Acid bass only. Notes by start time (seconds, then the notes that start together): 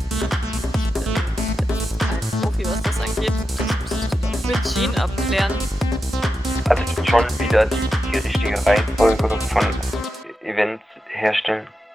0.11 A3
0.21 A3
0.43 A3
0.53 A3
0.74 A3
0.85 A3
1.06 A3
1.38 A3
1.48 A3
1.69 A3
1.80 A3
2.01 A3
2.12 A3
2.33 A3
2.43 A3
2.64 A3
2.75 A3
2.96 A3
3.07 A3
3.28 A3
3.38 A3
3.60 A3
3.70 A3
3.91 A3
4.02 A3
4.23 A3
4.44 B3
4.55 A3
4.76 G3
4.86 C4
4.97 C4
5.18 C4
5.28 C4
5.50 C4
5.60 C4
5.81 C4
5.92 C4
6.13 C4
6.45 C4
6.55 C4
6.76 C4
6.87 C4
7.08 C4
7.19 C4
7.40 C4
7.50 C4
7.71 C4
7.82 C4
8.03 C4
8.14 C4
8.35 C4
8.45 C4
8.66 C4
8.77 C4
8.98 C4
9.09 C4
9.30 C4
9.40 C4
9.62 C4
9.72 C4
9.93 C4
10.04 C4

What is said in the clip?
ich bin jetzt kein Profi, was das angeht. Das müsstest du dann mit Jean abklären. Also schon wieder die, die richtige Reihenfolge von Events herstellen.